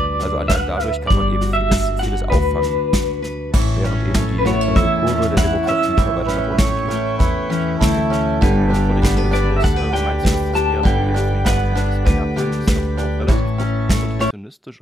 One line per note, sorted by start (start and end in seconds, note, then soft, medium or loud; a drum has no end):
0.00 1.06 D2 medium
0.00 1.09 G3 medium
0.00 0.18 D4 medium
0.00 1.07 F#4 medium
0.00 0.49 B4 medium
0.00 0.48 D5 medium
0.19 1.07 D4 medium
0.19 snare soft
0.48 0.80 B4 medium
0.48 0.91 F#5 medium
0.48 kick medium
0.48 snare medium
0.80 1.07 B4 medium
0.80 snare soft
1.07 2.28 G1 medium
1.07 3.54 G3 medium
1.07 1.53 D5 medium
1.07 kick medium
1.07 snare soft
1.41 2.02 F#4 medium
1.41 snare soft
1.53 1.99 E5 medium
1.71 2.61 D4 medium
1.71 kick medium
1.71 snare medium
1.99 2.32 F#4 medium
1.99 2.32 F#5 medium
1.99 snare soft
2.30 3.50 D2 medium
2.30 2.92 F#4 medium
2.30 3.18 B4 medium
2.30 kick medium
2.30 snare soft
2.62 3.50 D4 medium
2.62 snare soft
2.93 3.50 F#4 medium
2.93 kick medium
2.93 snare medium
3.22 3.50 B4 medium
3.22 snare soft
3.52 4.72 A1 medium
3.52 5.96 A2 medium
3.52 5.97 E3 medium
3.52 8.37 E4 medium
3.52 8.36 C#5 medium
3.52 4.15 C#5 medium
3.52 5.94 A5 medium
3.52 kick loud
3.52 snare soft
3.52 crash medium
3.84 4.45 C#4 medium
3.84 5.06 C#4 medium
3.84 snare soft
4.14 6.58 A3 medium
4.14 4.75 C#5 medium
4.14 kick medium
4.14 snare loud
4.38 4.45 B4 medium
4.45 5.94 A3 medium
4.45 4.61 B3 medium
4.45 5.36 E4 medium
4.45 4.77 C#5 medium
4.45 snare soft
4.61 5.05 C#4 medium
4.75 5.34 E2 loud
4.75 5.36 E4 medium
4.75 5.94 C#5 medium
4.75 5.37 E5 loud
4.75 kick medium
4.75 snare soft
5.06 5.94 E3 medium
5.06 5.66 C#4 medium
5.06 5.67 C#4 medium
5.06 snare soft
5.22 snare soft
5.37 5.95 E2 medium
5.37 7.18 E4 medium
5.37 6.89 E4 medium
5.37 5.68 F#5 loud
5.37 kick medium
5.37 snare medium
5.67 6.27 C#4 medium
5.67 5.95 C#4 medium
5.67 6.55 E5 medium
5.67 snare soft
5.82 snare soft
5.97 7.15 A1 medium
5.97 8.41 A2 medium
5.97 8.41 E3 medium
5.97 6.58 C#5 medium
5.97 8.38 G5 medium
5.97 kick medium
5.97 snare soft
6.27 6.87 C#4 medium
6.27 7.49 C#4 medium
6.27 6.56 B4 medium
6.27 snare soft
6.58 8.47 A3 medium
6.58 7.15 C#5 loud
6.58 7.20 C#5 medium
6.58 kick medium
6.58 snare loud
6.89 8.38 A3 medium
6.89 7.49 C#4 medium
6.89 7.80 E4 medium
6.89 snare soft
7.19 7.77 E2 loud
7.19 7.79 E4 medium
7.19 7.76 B4 medium
7.19 8.38 C#5 medium
7.19 kick medium
7.19 snare soft
7.50 8.37 E3 medium
7.50 8.10 C#4 medium
7.50 8.09 C#4 medium
7.50 snare soft
7.79 8.39 D2 medium
7.79 8.47 E4 medium
7.79 8.42 E4 medium
7.79 8.98 A4 medium
7.79 kick medium
7.79 snare medium
8.10 8.47 C#4 medium
8.10 8.38 C#4 medium
8.10 snare soft
8.41 9.60 G1 loud
8.41 10.82 D3 medium
8.41 10.83 G3 medium
8.41 13.24 G4 medium
8.41 9.02 B4 medium
8.41 13.24 D5 medium
8.41 13.25 B5 medium
8.41 kick loud
8.41 snare soft
8.70 9.30 D4 medium
8.70 9.91 G4 medium
8.70 snare soft
9.02 11.44 B3 medium
9.02 9.17 A4 medium
9.02 kick medium
9.02 snare loud
9.17 9.32 B4 medium
9.31 9.92 D4 medium
9.31 10.81 D4 medium
9.31 9.62 B4 medium
9.31 9.57 D5 medium
9.31 snare soft
9.56 9.63 E5 medium
9.62 10.21 D2 loud
9.62 9.76 A4 medium
9.62 9.93 F#5 loud
9.62 kick medium
9.62 snare soft
9.76 10.22 B4 medium
9.92 10.84 D3 medium
9.92 10.52 D4 medium
9.92 10.54 G4 medium
9.92 10.55 G5 loud
9.92 snare soft
10.23 10.82 D2 medium
10.23 10.81 B4 medium
10.23 kick medium
10.23 snare medium
10.54 11.13 D4 medium
10.54 10.81 G4 medium
10.54 10.86 A5 loud
10.54 snare soft
10.83 12.03 G1 loud
10.83 13.28 D3 medium
10.83 13.28 G3 medium
10.83 11.45 B4 medium
10.83 11.47 G5 loud
10.83 kick medium
10.83 snare soft
11.14 11.74 D4 medium
11.14 12.36 G4 medium
11.14 snare soft
11.45 13.34 B3 medium
11.45 11.75 B4 medium
11.45 12.34 F#5 medium
11.45 kick medium
11.45 snare loud
11.75 13.24 D4 medium
11.75 12.35 D4 medium
11.75 12.04 B4 medium
11.75 snare soft
12.05 12.64 D2 loud
12.05 12.65 B4 medium
12.05 kick medium
12.05 snare soft
12.36 13.28 D3 medium
12.36 12.96 D4 medium
12.36 12.97 G4 medium
12.36 snare soft
12.52 snare soft
12.67 13.25 D2 medium
12.67 13.24 B4 medium
12.67 kick medium
12.67 snare medium
12.97 13.34 D4 medium
12.97 13.25 G4 medium
12.97 snare soft
13.27 14.31 A1 loud
13.27 14.31 A2 medium
13.27 14.31 E3 medium
13.27 14.31 E4 medium
13.27 14.31 C#5 medium
13.27 13.90 C#5 medium
13.27 14.31 A5 medium
13.27 kick medium
13.27 snare soft
13.58 14.19 C#4 medium
13.58 14.31 C#4 medium
13.58 snare soft
13.89 14.31 A3 medium
13.89 14.31 C#5 medium
13.89 kick medium
13.89 snare medium
14.19 14.31 A3 medium
14.19 14.31 C#4 medium
14.19 14.31 E4 medium
14.19 14.31 C#5 medium
14.19 snare soft